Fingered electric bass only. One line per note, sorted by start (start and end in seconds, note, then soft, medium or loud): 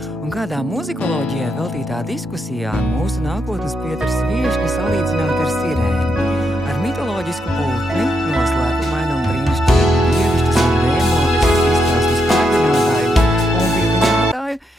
2.72 3.98 B1 medium
4.02 4.84 B1 medium
4.88 5.71 F#1 medium
5.75 6.15 E1 medium
6.17 7.43 F#1 medium
7.48 8.32 F#1 medium
8.36 9.64 C#2 medium
9.68 10.30 E1 medium
10.34 10.95 E1 medium
10.99 11.39 E1 loud
11.42 12.73 E1 medium
12.73 13.13 G#1 medium
13.16 13.77 A1 medium
13.81 14.32 A1 medium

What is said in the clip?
Un kādā muzikoloģijai veltītā diskusijā mūsu nākotnes pieturas viešņa salīdzināta ar sirēnu. Ar mitoloģisku būtni, noslēpumainu un brīnišķīgu dievišķas un demoniskas izcelsmes kārdinātāju un vilinātāju,